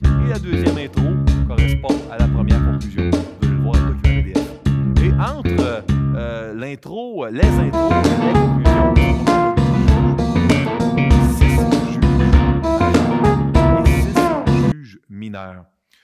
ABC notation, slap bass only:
X:1
M:4/4
L:1/16
Q:"Swing 16ths" 1/4=98
K:Dbmix
V:1 name="Slap bass" clef=bass
D,,2 z F,, z2 D,,2 D,, z D, z3 D,, =C,, | D,,2 z F,, z2 D,,2 D,, z D, z3 D,, =C,, | D,,2 z F,, z2 D,,2 z8 | D,,2 z F,, z2 D,,2 D,, z D, z3 D,, =C,, |
D,,2 z F,, D, z2 D, D,, z D, z3 D,, =C,, | D,,2 z F,, z2 D,,2 D,, z D, z3 D,, =C,, |]